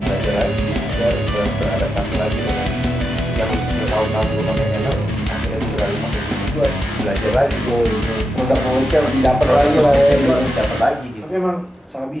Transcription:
Already playing: C#5 E5
0.06 C#1 C#2 G#2, kick, snare, crash
0.20 C#1 G#2 B4 D5, kick, crash
0.25 C#2
0.33 C#2 G#2
0.38 C#1 C#2 G#2 G#4 C#5, kick, crash
0.57 C#1 C#2 G#2, kick, crash
0.67 C#2 G#2
0.72 C#1 C#2 G#2 C#5 E5, kick, snare, crash
0.89 C#2 G#2 B4 D5
0.93 C#1, kick, crash
1.00 C#2 G#2
1.07 C#1 C#2 G#2 G#4 C#5, kick, crash
1.27 C#1 C#2 G#2 B4 D5, kick, crash
1.37 C#2 G#2
1.45 C#1 C#2 G#2 C#5 E5, kick, snare, crash
1.61 C#1 C#2 G#2, kick, crash
1.70 C#2 G#2
1.78 C#1 C#2 G#2, kick, crash
1.96 C#1 C#2 G#2, kick, crash
2.05 C#2 G#2
2.13 C#1 C#2 G#2 G#4 C#5, kick, snare, crash
2.31 C#1 C#2 G#2, kick, crash
2.39 C#2 G#2 B4 D5
2.47 E1 E2 B2 E3 B4 F#5, kick, crash
2.64 E1 E2 B2 B4 E5, kick, crash
2.74 E2 B2
2.84 E1 E2 B2, kick, snare, crash
2.99 E1 E2 B2 B4 D5, kick, crash
3.09 E2 B2
3.15 E2 B2 B4 E5, kick
3.19 E1, crash
3.34 E1 E2 B2, kick, crash
3.42 E2 B2
3.50 E1 E2 B2 B4 F#5, kick, crash
3.54 snare
3.68 E1 E2 B2 B4 D5, kick, crash
3.77 E2 B2
3.85 C#1 C#2 G#2 C#3 G#4 C#5, kick, snare
4.04 C#1 C#2 G#2
4.13 C#2 G#2
4.21 C#1 C#2 G#2, kick, high tom
4.39 C#1 C#2 G#2, high tom
4.47 C#2 G#2
4.56 C#1 C#2 G#2, kick, mid tom
4.74 C#1 C#2 G#2
4.83 C#2 G#2
4.91 C#1 C#2 G#2, kick, floor tom
5.08 C#1 C#2 G#2, floor tom
5.18 C#2 G#2
5.26 C#1 C#2, kick, ride
5.43 C#1 C#2, kick, ride
5.61 C#1 C#2, snare, ride
5.78 D1 D2, kick, ride
5.96 ride
6.12 C#1 C#2, kick, ride
6.30 G1 G2, snare, ride
6.47 C#1 C#2, kick, ride
6.64 F#1 F#2, kick, ride
6.81 C#1 C#2, kick, ride
6.98 C#1 C#2, snare, ride
7.15 D1 D2, kick, ride
7.33 C#1 C#2, kick, ride
7.51 G#1 G#2, kick, ride
7.67 C#1 C#2, snare, ride
7.85 G1 G2, kick, ride
8.02 C#1 C#2, kick, ride
8.20 C#1 C#2, kick, ride
8.37 C#1 C#2, snare, ride
8.55 D1 D2, kick, ride
8.73 ride
8.90 C#1 C#2, kick, ride
9.06 G1 G2, snare, ride
9.24 C#1 C#2, kick, ride
9.42 F#1 F#2, kick, ride
9.58 C#1 C#2, kick, ride
9.76 C#1 C#2, snare, ride
9.93 D1 D2, kick, ride
10.11 B1 B2, kick, ride
10.29 ride
10.45 E1 E2, snare
10.61 C#1 C#2 G#2 C#3, kick, crash

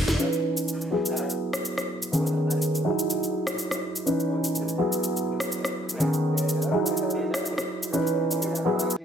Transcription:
Already playing: F#3 D#4 E4 G#4
0.08 E1, snare, closed hi-hat, tambourine, shaker
0.18 E3 C#4 D#4 B4, shaker
0.33 shaker
0.57 shaker
0.68 shaker
0.81 shaker
0.91 F#3 B3 E4 G#4
1.06 shaker
1.17 shaker
1.30 shaker
1.53 cross-stick, shaker
1.65 shaker
1.78 cross-stick, shaker
2.02 shaker
2.12 D#3 B3 C#4 G#4, shaker
2.27 shaker
2.51 shaker
2.62 shaker
2.75 shaker
2.84 F#3 D#4 E4 G#4
2.99 shaker
3.10 shaker
3.23 shaker
3.47 cross-stick, shaker
3.59 shaker
3.71 cross-stick, shaker
3.96 shaker
4.05 E3 C#4 D#4 B4, shaker
4.20 shaker
4.44 shaker
4.55 shaker
4.68 shaker
4.78 F#3 B3 E4 G#4
4.92 shaker
5.04 shaker
5.17 shaker
5.40 cross-stick, shaker
5.52 shaker
5.65 cross-stick, shaker
5.89 shaker
5.99 D#3 B3 C#4 G#4, shaker
6.13 shaker
6.38 shaker
6.49 shaker
6.62 shaker
6.71 F#3 D#4 E4 G#4
6.86 shaker
6.97 shaker
7.10 shaker
7.34 cross-stick, shaker
7.46 shaker
7.58 cross-stick, shaker
7.83 shaker
7.92 E3 C#4 D#4 B4, shaker
8.07 shaker
8.31 shaker
8.42 shaker
8.55 shaker
8.65 F#3 B3 E4 G#4
8.79 shaker
8.90 shaker

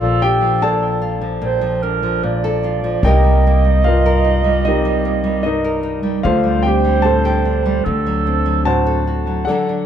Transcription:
Already playing: A#1 A#2 A#3 F4 A4 A#4 D5 F5
0.01 F3
0.22 D4 G4 G5
0.41 F3
0.62 A#2 A4 D5 A5
1.01 F4
1.21 F3
1.42 A#2 C5
1.61 F3
1.83 D4 A#4
2.03 F3
2.23 A#2 D5
2.44 A4
2.64 F4
2.84 F3
3.03 C2 C3 G3 A#3 D#4 G4 A#4 D#5 G5
3.07 A#4
3.24 G3
3.47 A#3
3.65 G3
3.84 G2 A#4 F5
3.88 F4
4.06 A#4
4.25 D#4
4.44 G3
4.65 C3 D#4 G4 A#4 D#5
4.85 G3
5.05 A#3
5.24 G3
5.43 G2 D#4 A#4 D#5
5.64 A#4
5.83 D#4
6.03 G3
6.23 D2 D3 F4 A4 C5 F5
6.44 G3
6.63 C4 G5
6.67 G4
6.85 G3
7.02 A2 A4 C5 A5
7.25 G4
7.45 D4
7.66 G3
7.85 D2 D3 A4
8.06 F#3
8.27 C4
8.46 F#3
8.65 A2 F#4 C5 F#5 A5
8.86 A4
9.06 F#4
9.27 F#3
9.45 D3 F#3 A4 D5 F#5
9.49 D4 F#4 A4
9.69 D4

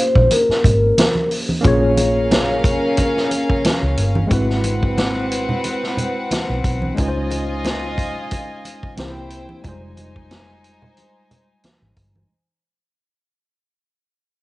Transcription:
Already playing: A#3 C#4 F4 G4 C5
0.00 C5
0.15 A#1, kick, low conga
0.31 A#4, closed hi-hat, muted conga
0.49 muted fingered electric bass stroke, snare
0.64 G#1, kick, closed hi-hat, muted conga, low conga
0.98 snare, closed hi-hat, high conga
1.15 high conga
1.31 open hi-hat
1.49 high conga
1.61 A#1 A#3 C#4 F4 A#4 F5, kick, closed hi-hat, muted conga
1.65 C#4 G#4 C#5
1.97 closed hi-hat, muted conga
2.31 snare, closed hi-hat, high conga
2.64 kick, closed hi-hat
2.97 kick, closed hi-hat, muted conga
3.17 snare
3.31 closed hi-hat, muted conga
3.50 kick
3.65 snare, closed hi-hat, high conga
3.82 C#2
3.97 G1, closed hi-hat
4.15 high conga
4.27 G#1 G#3 C4 E4 B4 F#5, kick, closed hi-hat, muted conga
4.32 F#4 B4
4.50 snare
4.64 closed hi-hat, muted conga
4.83 kick
4.98 snare, closed hi-hat, high conga
5.31 closed hi-hat
5.49 low conga
5.64 closed hi-hat, muted conga
5.83 snare
5.97 closed hi-hat, muted conga, low conga
6.31 snare, closed hi-hat, high conga
6.50 B1
6.64 B1, kick, closed hi-hat
6.82 high conga
6.95 C#2 G#3 C#4 D#4 F4 D#5, kick, closed hi-hat, muted conga
6.99 F4 B4 G#5
7.08 C5
7.31 closed hi-hat, muted conga
7.65 snare, closed hi-hat, high conga
7.98 kick, closed hi-hat
8.31 kick, closed hi-hat, muted conga
8.65 closed hi-hat, muted conga
8.83 kick
8.97 C2 A#3 C4 C#4 E4 G4 C5 G5, snare, closed hi-hat, high conga
9.05 E4
9.30 closed hi-hat
9.49 high conga
9.62 F1 G3 D#4 F4 C5 G#5, kick, closed hi-hat, muted conga
9.67 G3 G#3 C5
9.97 closed hi-hat, muted conga
10.16 kick
10.31 snare, closed hi-hat, high conga
10.64 closed hi-hat
10.82 low conga
10.97 closed hi-hat, muted conga
11.31 closed hi-hat, low conga
11.64 snare, closed hi-hat, high conga
11.82 G#1, high conga
11.97 G1, kick, closed hi-hat
12.15 high conga

